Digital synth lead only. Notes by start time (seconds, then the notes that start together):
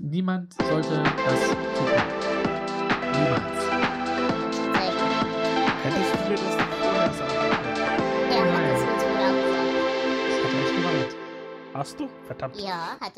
0.60 C5
1.18 C5
1.41 C5
1.87 D5
2.44 E5
3.02 E5
3.25 E5
3.71 G5
4.29 E5
4.87 E5
5.10 E5
5.56 G5
6.14 E5
6.71 E5
6.95 E5
7.41 E5
7.64 G5
7.75 G5
7.98 C5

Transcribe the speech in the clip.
niemand sollte das gucken. Niemals. Ausgezeichnet. Hättest du mir das nicht vorher sagen können? Er Nein. hat es uns vorher gesagt. Ich hatte euch gewarnt. Hast du? Verdammt. Ja, hat